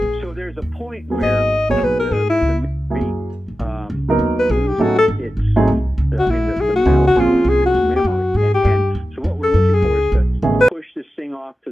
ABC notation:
X:1
M:4/4
L:1/8
Q:"Swing" 1/4=202
K:G#m
V:1 name="Alto saxophone"
G z6 z | d3 c B A G E- | E z6 z | z4 z B G =G |
F =A z6 | z F E2 G F2 F | ^E2 G F2 =G F2 | G =G3 z3 =A- |
=A G3 z3 B |]
V:2 name="Grand piano"
z6 z [F,A,B,G]- | [F,A,B,G]2 z [F,A,B,G]3 z2 | z3 [F,A,EG]3 z2 | z3 [F,A,B,DA]3 z2 |
[F,=A,CD=A] z4 [F,A,^B,DG] z2 | z6 [E,G,B,CG] z | [^E,A,^B,CG]4 z4 | z8 |
z6 [D,=A,B,CG] z |]
V:3 name="Upright bass" clef=bass
A,,,4 D,,4 | G,,,3 =A,,, B,,,2 G,,2 | C,,4 F,,3 A,,, | B,,,2 C,,2 D,,2 B,,,2 |
=A,,,2 =G,,,2 ^G,,,2 ^B,,,2 | C,,2 A,,,2 B,,,2 C,,2 | A,,, z ^B,,,2 D,,2 F,,2 | G,,2 =G,,2 D,,2 ^E,,2 |
F,,2 C,,2 B,,,2 =A,,,2 |]